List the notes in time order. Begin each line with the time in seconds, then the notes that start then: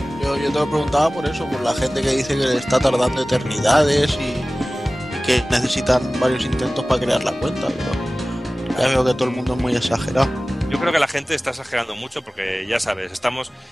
Already playing: D#2 G3 C#4 D#4 G4
0.00 F4 A#4
0.10 muted clean electric guitar stroke, closed hi-hat
0.22 muted clean electric guitar stroke, kick, closed hi-hat, muted conga, high conga
0.36 D#2 C#4 G4 C5, closed hi-hat
0.49 C#2, muted clean electric guitar stroke, snare, muted conga
0.62 C#4 G4 A#4, closed hi-hat
0.74 D#2 G3 C#4 D#4 F4 A#4, muted clean electric guitar stroke, closed hi-hat, low conga
0.87 muted clean electric guitar stroke, kick, closed hi-hat
1.01 G5, closed hi-hat
1.13 muted clean electric guitar stroke, closed hi-hat
1.25 D#2 C#4 G4 A#4, kick, snare, closed hi-hat, muted conga, high conga
1.39 G3 C#4 D#4 F4 A#4, muted clean electric guitar stroke, closed hi-hat
1.52 G#2 G#3 C4 D#4 F#4 A#4 D#5, muted clean electric guitar stroke, snare, muted conga, high conga
1.65 D#4 F#4 D#5, closed hi-hat, high conga
1.77 D#2 D#4 F#4 C5, kick, snare, open hi-hat, low conga
1.90 C2, muted clean electric guitar stroke, closed hi-hat
2.03 C#2 G#3 C#4 D#4 F4 A4 A#4 D#5, kick, closed hi-hat, low conga
2.11 A#4
2.16 muted clean electric guitar stroke, closed hi-hat
2.29 C#2 C#5, muted clean electric guitar stroke, closed hi-hat, high conga
2.41 D#4 F4 C5, closed hi-hat
2.54 F5, muted clean electric guitar stroke, snare
2.67 C#2 D#4 F4 A#4, closed hi-hat
2.79 C#3 G#3 C#4 D#4 F4 A#4 A#5, muted clean electric guitar stroke, kick, closed hi-hat, muted conga, low conga
2.92 muted clean electric guitar stroke, closed hi-hat
3.05 G#2 G#3 C4 D#4 G4 A#4, muted clean electric guitar stroke, kick, high tom, muted conga
3.19 muted clean electric guitar stroke
3.31 G#2 D#4 G4 A#4, mid tom, muted conga, high conga
3.45 G#2 G#3 C4 D#4 G4 A#4, muted clean electric guitar stroke, mid tom
3.57 D#4 G4 A#4, muted clean electric guitar stroke, mid tom, high conga
3.70 G1 C4 G4 C5, high conga
3.83 F1 C4 G4 A#4, floor tom, low conga
3.95 G1, muted clean electric guitar stroke, floor tom
4.08 F1 G#3 D#4 F4 G4 G#4 C5, kick, crash
4.12 D#5
4.22 muted clean electric guitar stroke
4.34 F1, muted clean electric guitar stroke, closed hi-hat, high conga
4.42 G#5
4.47 D#4 G4 G#4 A#4 D#5 G5, closed hi-hat
4.59 G3 D#4 F4 G4 C5, muted clean electric guitar stroke, snare, muted conga
4.66 G#3
4.73 D#4 G#4 C5, closed hi-hat
4.84 G#1 D#4 G4 A#4, muted clean electric guitar stroke, kick, closed hi-hat, low conga
4.89 F5
4.98 muted clean electric guitar stroke, closed hi-hat
5.11 F2 D#4 G4 A#4 G#5, closed hi-hat
5.24 D#4 F4 G#4, muted clean electric guitar stroke, closed hi-hat
5.36 D#4 G#4 C5 G5, kick, snare, closed hi-hat, muted conga, high conga
5.49 D#2 D#4 F4 G#4, muted clean electric guitar stroke, kick, closed hi-hat
5.63 D#5, muted clean electric guitar stroke, snare, high conga
5.75 C2 D#4 G#4 D#5, closed hi-hat, high conga
5.87 D#2 A#3 C#4 D#4 F4 G4 A#4 C#5, kick, snare, open hi-hat, muted conga, low conga
6.00 C#2 D#5, muted clean electric guitar stroke, closed hi-hat
6.13 D#2 C#4 D#4 G4 A#4 C#5, closed hi-hat, muted conga
6.25 muted clean electric guitar stroke, closed hi-hat
6.38 D#2 C#5, muted clean electric guitar stroke, closed hi-hat, high conga
6.51 C#4 D#4 G4 A#4 C5, kick, closed hi-hat
6.64 A#3 D#4 F4 G4 C#5 D#5, muted clean electric guitar stroke, snare, muted conga
6.77 C#4 G4 A#4, closed hi-hat
6.89 C#2 D#4 G4 A#4, muted clean electric guitar stroke, kick, closed hi-hat, low conga
7.02 D#5, muted clean electric guitar stroke, closed hi-hat
7.16 D#4 G4 A#4, closed hi-hat, muted conga
7.29 C#4 D#4 G4, muted clean electric guitar stroke, closed hi-hat
7.41 C2 C#4 G4 A#4, snare, closed hi-hat, high conga
7.55 C#4 D#4 G4, muted clean electric guitar stroke, closed hi-hat
7.68 muted clean electric guitar stroke, snare, high conga
7.79 C#2 A#3 C#4 F4 G4 C5, high conga
7.93 A#1 A#3 C#4 F4 G#4 A#4, kick, snare, crash, muted conga, low conga
8.00 C5
8.06 G#1, muted clean electric guitar stroke, closed hi-hat
8.18 A#1 C#4 G#4 A#4, closed hi-hat
8.31 muted clean electric guitar stroke, closed hi-hat
8.44 A#1, muted clean electric guitar stroke, closed hi-hat, high conga
8.57 C#4 G#4 C5, closed hi-hat
8.69 A#3 C#4 F4 G#4 C5, muted clean electric guitar stroke, snare, muted conga
8.83 C#4 G#4 A#4
8.95 C#2, muted clean electric guitar stroke, kick, closed hi-hat, muted conga, low conga
9.08 muted clean electric guitar stroke, closed hi-hat
9.20 A#2, closed hi-hat, muted conga
9.34 muted clean electric guitar stroke, closed hi-hat
9.46 C#4 G#4 A#4, kick, snare, closed hi-hat, muted conga, high conga
9.59 G#2, muted clean electric guitar stroke, kick, closed hi-hat
9.72 muted clean electric guitar stroke, snare, muted conga, high conga
9.84 F2 C#4 G#4 C5, closed hi-hat, high conga
9.97 G#1 C#4 G#4 A#4, open hi-hat, low conga
10.09 A#1, muted clean electric guitar stroke, closed hi-hat
10.22 C2 A#3 C4 D#4 G4 A#4 C5, kick, closed hi-hat
10.35 muted clean electric guitar stroke, closed hi-hat
10.48 C2, closed hi-hat, high conga
10.61 D#4 G4 C5, kick, closed hi-hat
10.73 A#3 C4 D#4 G4 C5, snare, muted conga
10.86 D#4 G4 A#4, closed hi-hat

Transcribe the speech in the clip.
Yo, yo te lo preguntaba por eso, por la gente que dice que está tardando eternidades y, y que necesitan varios intentos para crear la cuenta, pero ya veo que todo el mundo es muy exagerado. Yo creo que la gente está exagerando mucho porque ya sabes, estamos